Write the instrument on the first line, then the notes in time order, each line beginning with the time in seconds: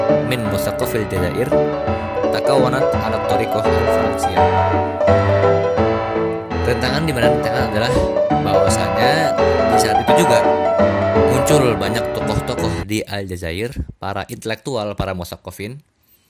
honky-tonk piano
Already playing: A2 A3 C#4 G4 A4 C#5
0.09 D2 D3 D5
0.45 C#2 C#3
0.81 B1 B2
1.16 C#2 C#3
1.52 D2 D3 F#4 A4 D5
1.73 C#5
1.87 A1 A2
2.16 B4
2.23 A3 D4 F#4 C#5
2.44 F#4 A4 D5
2.58 D2 D3
2.80 B4 C#5 E5
2.93 A1 A2
3.24 C#5
3.30 B3 C#4 G4 B4 C#5 F#5
3.52 E5
3.64 E1 E2 G4 A4 C#5
3.87 A4 C#5 E5
4.02 A3 C#4 G4
4.23 G5
4.36 F#1 F#2 A4 D5 F#5
4.57 E5
4.72 A3 D4 F#4
5.00 D5
5.07 G1 G2 G4 B4 E5
5.29 D5
5.43 E3 B3 E4 G4 B4 E5
5.63 B4
5.77 A1 A2 E4 A4 C#5
6.15 E3 A3 E4
6.51 E1 E2
6.86 C#2 C#3
7.22 D2 D3 F#4 A4 D5
7.44 C#5
7.59 A1 A2
7.88 B4
7.95 F#3 A3 D4 C#5
8.16 D5
8.30 D2 D3 F#5
8.54 B4 C#5 E5
8.67 A1 A2
8.96 C#5
9.02 G3 B3 C#4 B4 C#5 F#5
9.24 E5
9.38 E1 E2 G4 A4 C#5
9.59 E5
9.72 G3 A3 E4 F#5
9.95 G5
10.08 F#1 F#2 A4 D5 F#5
10.30 D5
10.44 F#3 A3 D4 A4 D5 F#5
10.65 E5
10.79 G1 G2 G3 B3 E4 D5
11.02 E5
11.15 A1 A2 G3 A3 C#4 E4 A4
11.37 C#5
11.50 D2 D3 F#4 A4 D5
11.85 B1 B2
12.21 C#2 C#3
12.57 E2 E3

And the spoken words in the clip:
min musaqafil Jazair takawanat ala tariqah al-Faransiyah. Ya. Rentangan di mana rentangan adalah bahwasanya di saat itu juga muncul banyak tokoh-tokoh di Aljazair, para intelektual, para musaqafin